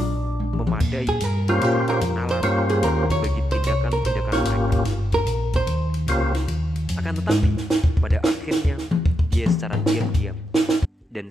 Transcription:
0.00 tonewheel organ A#1 D4
0.40 high tom
0.53 mid tom
0.67 mid tom
0.80 tonewheel organ A#2, kick, crash
1.07 hollow-body jazz guitar G#4, kick, ride
1.20 tonewheel organ G2, hollow-body jazz guitar A#4, hi-hat pedal, ride
1.48 tonewheel organ A#3 C#4 F4 G4 C5, hollow-body jazz guitar F4, ride
1.61 tonewheel organ A#2, hollow-body jazz guitar G4, ride
1.88 hollow-body jazz guitar A#4, ride
2.01 tonewheel organ F2, hi-hat pedal, ride
2.29 hollow-body jazz guitar C5, ride
2.42 tonewheel organ G2 A#3 C#4 F4 G4 C5, hollow-body jazz guitar C#5, ride
2.69 hollow-body jazz guitar G#4, ride
2.83 tonewheel organ D#2, hollow-body jazz guitar A#4, hi-hat pedal, ride
3.10 hollow-body jazz guitar C#5, kick, ride
3.22 tonewheel organ C#2, ride
3.51 hollow-body jazz guitar C5, ride
3.63 tonewheel organ C2, hollow-body jazz guitar C#5, hi-hat pedal, ride
3.91 hollow-body jazz guitar A#4, ride
4.03 tonewheel organ A#1, hollow-body jazz guitar C5, ride
4.32 tonewheel organ A#3 C#4 F4 G4, hollow-body jazz guitar C#5, snare, ride
4.44 tonewheel organ G#1, hi-hat pedal, ride
4.72 kick, ride
4.85 tonewheel organ G1, snare, ride
5.12 hollow-body jazz guitar A#4, kick, ride
5.26 tonewheel organ A#1, hi-hat pedal, ride
5.53 hollow-body jazz guitar C5, kick, ride
5.67 tonewheel organ D#2, ride
5.94 ride
6.07 tonewheel organ C#2 A#3 C#4 F4 G4 C5, hi-hat pedal, ride
6.35 snare, ride
6.48 tonewheel organ D#2, ride
6.76 ride
6.89 tonewheel organ F2, hi-hat pedal, ride
7.16 ride
7.29 tonewheel organ G#2, snare
7.43 kick
7.57 snare
7.70 snare, hi-hat pedal
7.84 kick
7.97 kick
8.10 kick
8.24 snare
8.51 snare, hi-hat pedal
8.65 kick
8.78 snare
8.91 mid tom
9.06 kick
9.19 kick
9.32 kick, hi-hat pedal
9.46 mid tom
9.73 floor tom
9.86 snare
10.00 floor tom
10.14 kick, hi-hat pedal
10.54 snare
10.69 snare

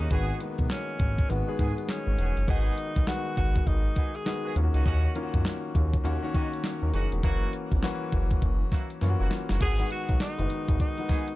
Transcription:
Already playing: grand piano D#3 A#3 C#4 F#4 G#4, tenor saxophone D#4
0.00 analog synth bass D#2, horn section F#4
0.11 analog synth bass G#1, grand piano D#3 G#3 B3 F#4, horn section B3 F#4 G#4, tenor saxophone B3, kick, closed hi-hat
0.40 grand piano D#3 G#3 A#3 F#4, closed hi-hat
0.48 grand piano B3
0.58 analog synth bass B1, kick, closed hi-hat
0.70 tenor saxophone C#4, snare, clap, closed hi-hat
0.99 analog synth bass G#1, kick, closed hi-hat
1.18 kick, closed hi-hat
1.29 analog synth bass G#1, grand piano D#3 G#3 B3 F#4, tenor saxophone B3, closed hi-hat
1.47 grand piano D#3 G#3 B3 G#4
1.59 analog synth bass G#2, horn section B3 F#4 G#4, kick, closed hi-hat
1.78 closed hi-hat
1.89 tenor saxophone C#4, snare, clap, closed hi-hat
2.07 analog synth bass G#1
2.18 analog synth bass E1, horn section B3 F#4 G#4, closed hi-hat
2.37 analog synth bass F#1, closed hi-hat
2.48 analog synth bass G#1, grand piano D#3 G#3 B3 F#4, horn section B3 F#4 G#4, tenor saxophone D#4, kick, closed hi-hat
2.78 closed hi-hat
2.96 analog synth bass B1, kick, closed hi-hat
3.07 grand piano D#3 G#3 B3 F#4, tenor saxophone F#4, snare, clap, closed hi-hat
3.37 analog synth bass G#1, tenor saxophone F#4, kick, closed hi-hat
3.55 kick, closed hi-hat
3.67 analog synth bass G#1, tenor saxophone D#4, kick, closed hi-hat
3.96 horn section B3 F#4 G#4, kick, closed hi-hat
4.15 tenor saxophone G#4, closed hi-hat
4.25 grand piano D#3 G#3 B3 F#4, snare, clap, closed hi-hat
4.44 horn section B3 F#4 G#4
4.55 analog synth bass D#2, grand piano D#3 A#3 C#4 F4, closed hi-hat
4.63 grand piano F#4
4.74 analog synth bass C#2, horn section C#4 D#4 F#4, closed hi-hat
4.85 analog synth bass D#2, horn section C#4 D#4 F#4, kick, closed hi-hat
5.15 grand piano D#3 A#3 C#4 F4, closed hi-hat
5.23 grand piano F#4
5.34 analog synth bass F#2, kick, closed hi-hat
5.45 snare, clap, closed hi-hat
5.75 analog synth bass D#2, kick, closed hi-hat
5.94 kick, closed hi-hat
6.04 analog synth bass D#2, grand piano D#3 A#3 C#4 F#4, closed hi-hat
6.22 grand piano D#3 A#3 C#4 F#4
6.34 analog synth bass D#3, horn section C#4 D#4 F#4, kick, closed hi-hat
6.53 closed hi-hat
6.64 grand piano C#5, snare, clap, closed hi-hat
6.82 analog synth bass D#2, grand piano A#4
6.93 analog synth bass F#1, horn section C#4 D#4 F#4, grand piano G#4, closed hi-hat
7.12 analog synth bass E1, grand piano F#4, closed hi-hat
7.23 analog synth bass F#1, grand piano E3 A#3 C#4 F#4, horn section A#3 E4 F#4, kick, closed hi-hat
7.53 closed hi-hat
7.71 analog synth bass G#1, kick, closed hi-hat
7.83 grand piano E3 A#3 C#4 F#4, snare, clap, closed hi-hat
8.12 analog synth bass F#1, kick, closed hi-hat
8.31 kick, closed hi-hat
8.42 analog synth bass F#1, kick, closed hi-hat
8.72 horn section A#3 E4 F#4, kick, snare, closed hi-hat
8.90 closed hi-hat
9.01 analog synth bass F#2, grand piano E3 A#3 C#4 F4, snare, closed hi-hat
9.09 grand piano F#4
9.20 analog synth bass F#1, horn section A#3 E4 F#4
9.31 snare, closed hi-hat
9.49 analog synth bass F#1, horn section A#3 E4 F#4, snare, closed hi-hat
9.60 analog synth bass G#1, horn section B3 F#4 G#4, tenor saxophone G#4, kick, closed hi-hat, crash
9.79 grand piano D#3 G#3 B3 F#4, closed hi-hat
9.90 tenor saxophone F#4, closed hi-hat
10.09 analog synth bass B1, kick, closed hi-hat
10.20 tenor saxophone D#4, snare, clap, closed hi-hat
10.38 analog synth bass F#1, grand piano D#3 G#3 B3 F#4, closed hi-hat
10.50 closed hi-hat
10.68 analog synth bass G#1, kick, closed hi-hat
10.80 tenor saxophone D#4, kick, closed hi-hat
10.98 grand piano D#3 G#3 B3 F#4, closed hi-hat
11.09 horn section B3 F#4 G#4, kick, snare, closed hi-hat
11.28 closed hi-hat

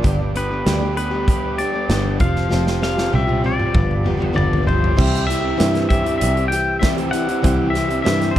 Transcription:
Already playing: tonewheel organ D5 D6
0.02 picked electric bass G1, steel-string acoustic guitar G2 D3 G3 B3 D4 G4, tonewheel organ B4 G5, kick, closed hi-hat
0.18 steel-string acoustic guitar G3 B3 D4 G4
0.34 steel-string acoustic guitar G3 B3 D4 G4, pedal steel guitar B4, closed hi-hat
0.51 steel-string acoustic guitar G3 B3 D4 G4
0.65 picked electric bass D2, steel-string acoustic guitar G2 D3 G3 B3 D4 G4, snare, closed hi-hat
0.81 steel-string acoustic guitar G3 B3 D4 G4
0.96 steel-string acoustic guitar G3 B3 D4 G4, pedal steel guitar B4, closed hi-hat
1.11 steel-string acoustic guitar G3 B3 D4 G4
1.28 overdriven electric guitar G4, kick, closed hi-hat
1.57 steel-string acoustic guitar G3 B3 D4 G4, pedal steel guitar D5, closed hi-hat
1.72 steel-string acoustic guitar G3 B3 D4 G4
1.88 picked electric bass G1, steel-string acoustic guitar G2 D3 G3 B3 D4 G4, snare, closed hi-hat
2.19 picked electric bass F1, steel-string acoustic guitar F3 C4 F4 G4, tonewheel organ F4 G4 C5 C6, pedal steel guitar F5, kick, closed hi-hat
2.36 snare
2.49 picked electric bass F1, steel-string acoustic guitar F3 C4 F4 G4, snare
2.64 steel-string acoustic guitar C4 F4 G4, snare
2.79 steel-string acoustic guitar F3 C4 F4 G4, overdriven electric guitar G3, snare
2.83 pedal steel guitar F5
2.96 steel-string acoustic guitar C4 F4 G4, snare
3.10 picked electric bass C2, steel-string acoustic guitar F3 C4 F4 G4, high tom
3.15 pedal steel guitar E5
3.26 steel-string acoustic guitar C4 F4 G4, high tom
3.43 steel-string acoustic guitar F3 C4 F4 G4, overdriven electric guitar G3, pedal steel guitar D5, high tom
3.58 steel-string acoustic guitar C4 F4 G4, mid tom
3.73 picked electric bass G1, steel-string acoustic guitar G2 D3 F3 B3 F4 G4, tonewheel organ D5 B5, kick, mid tom
3.91 mid tom
4.03 steel-string acoustic guitar F3 B3 F4 G4, mid tom
4.17 steel-string acoustic guitar F3 B3 F4 G4
4.22 mid tom
4.33 picked electric bass G1, steel-string acoustic guitar G2 D3 F3 B3 F4 G4, overdriven electric guitar G3, pedal steel guitar D5
4.38 mid tom
4.53 floor tom
4.63 picked electric bass G1, steel-string acoustic guitar F3 F4 G4, pedal steel guitar C5
4.69 floor tom
4.84 floor tom
4.95 picked electric bass C2, steel-string acoustic guitar C3 E3 C4 E4 G4, overdriven electric guitar G3, grand piano E4 G4 C5 E5, tonewheel organ G4 E5 E6, kick
5.00 crash
5.15 closed hi-hat
5.25 steel-string acoustic guitar E3 C4 E4, overdriven electric guitar G3, pedal steel guitar E5
5.29 steel-string acoustic guitar G4, snare, closed hi-hat
5.41 steel-string acoustic guitar C4 E4 G4
5.57 picked electric bass G2, steel-string acoustic guitar C3 E3 C4 E4 G4, overdriven electric guitar G3, grand piano E4 G4 C5 E5, snare, closed hi-hat
5.73 overdriven electric guitar G3 E4 G4, snare, closed hi-hat
5.87 steel-string acoustic guitar E3 C4 E4 G4, overdriven electric guitar G3, grand piano E4 G4 C5 E5, pedal steel guitar E5, kick, closed hi-hat
6.03 overdriven electric guitar G3, steel-string acoustic guitar C4 E4 G4, closed hi-hat
6.18 grand piano E4 G4 C5 D5, pedal steel guitar E5, closed hi-hat
6.22 picked electric bass C2
6.35 steel-string acoustic guitar C4 E4 G4, closed hi-hat
6.39 overdriven electric guitar G3
6.48 steel-string acoustic guitar E3 C4, pedal steel guitar G5, closed hi-hat
6.53 steel-string acoustic guitar E4 G4, muted overdriven electric guitar stroke
6.79 steel-string acoustic guitar C3 E3 C4 E4 G4, overdriven electric guitar G3, grand piano E4 G4 C5 E5, pedal steel guitar E5, kick, snare, closed hi-hat
6.97 overdriven electric guitar G3 E4 G4, closed hi-hat
7.11 steel-string acoustic guitar E3 C4 E4 G4, overdriven electric guitar G3, pedal steel guitar F#5, closed hi-hat
7.27 steel-string acoustic guitar C4 E4 G4, closed hi-hat
7.31 overdriven electric guitar G3
7.42 picked electric bass C2, steel-string acoustic guitar C3 E3 C4 E4 G4, overdriven electric guitar G3, grand piano E4 G4 C5 E5, kick, closed hi-hat
7.70 steel-string acoustic guitar E3 C4, pedal steel guitar E5
7.74 overdriven electric guitar G3, steel-string acoustic guitar E4 G4, snare, closed hi-hat
7.88 steel-string acoustic guitar C4 E4 G4, closed hi-hat
8.02 steel-string acoustic guitar C3 E3 C4 E4 G4, overdriven electric guitar G3, grand piano E4 G4 C5 E5, pedal steel guitar E5
8.06 picked electric bass G2, snare, closed hi-hat
8.19 overdriven electric guitar G3 E4 G4, snare, closed hi-hat
8.31 steel-string acoustic guitar E3 C4, grand piano E4 C5, pedal steel guitar C5
8.35 grand piano G4 E5

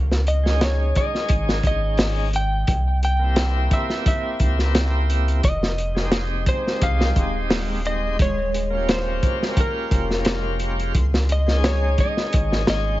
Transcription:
Already playing: sub bass C#2
0.11 snare
0.27 electric slide guitar D#5, closed hi-hat
0.43 tonewheel organ G#3 C#4, snare
0.48 tonewheel organ D#4 G#4
0.61 electric slide guitar C#5, snare, closed hi-hat
0.95 electric slide guitar D#5, kick, closed hi-hat
1.15 snare
1.28 sub bass G#1, kick, closed hi-hat
1.49 snare
1.63 sub bass G#1, electric slide guitar D#5, kick, closed hi-hat
1.97 snare, open hi-hat
2.33 electric slide guitar G5, closed hi-hat
2.67 sub bass C2, kick, closed hi-hat
3.03 electric slide guitar G5, closed hi-hat
3.19 tonewheel organ A#3 C4
3.24 tonewheel organ E4 G4
3.36 snare, closed hi-hat
3.71 electric slide guitar E5, kick, closed hi-hat
3.90 snare
4.06 electric slide guitar E5, kick, closed hi-hat
4.40 sub bass C#2, kick, closed hi-hat
4.59 snare
4.75 snare, closed hi-hat
5.10 closed hi-hat
5.28 closed hi-hat
5.43 sub bass F1, synth texture G#3 C6, electric slide guitar D#5, kick, closed hi-hat
5.63 snare
5.78 closed hi-hat
5.95 tonewheel organ G#3 C4, snare
5.99 tonewheel organ D#4 G4
6.12 snare, closed hi-hat
6.46 electric slide guitar C5, kick, closed hi-hat
6.67 snare
6.81 sub bass C2, electric slide guitar F5, kick, closed hi-hat
7.01 snare
7.16 sub bass D#1, kick, closed hi-hat
7.50 snare, open hi-hat
7.84 tonewheel organ G#3 C4 D#4 G4, electric slide guitar D#5, closed hi-hat
8.19 sub bass D#1, electric slide guitar C#5, kick, closed hi-hat
8.54 closed hi-hat
8.70 tonewheel organ A#3 C#4
8.75 tonewheel organ F4 G4
8.89 electric slide guitar C5, snare, closed hi-hat
9.23 kick, closed hi-hat
9.43 snare
9.57 electric slide guitar A#4, kick, closed hi-hat
9.91 sub bass F1, kick, closed hi-hat
10.11 snare
10.25 snare, closed hi-hat
10.60 closed hi-hat
10.80 closed hi-hat
10.95 sub bass C#2, kick, closed hi-hat
11.14 snare
11.29 electric slide guitar D#5, closed hi-hat
11.47 tonewheel organ G#3 C#4, snare
11.51 tonewheel organ D#4 G#4
11.64 electric slide guitar C#5, snare, closed hi-hat
11.98 electric slide guitar D#5, kick, closed hi-hat
12.17 snare
12.33 sub bass G#1, kick, closed hi-hat
12.52 snare
12.67 sub bass G#1, electric slide guitar D#5, snare, closed hi-hat

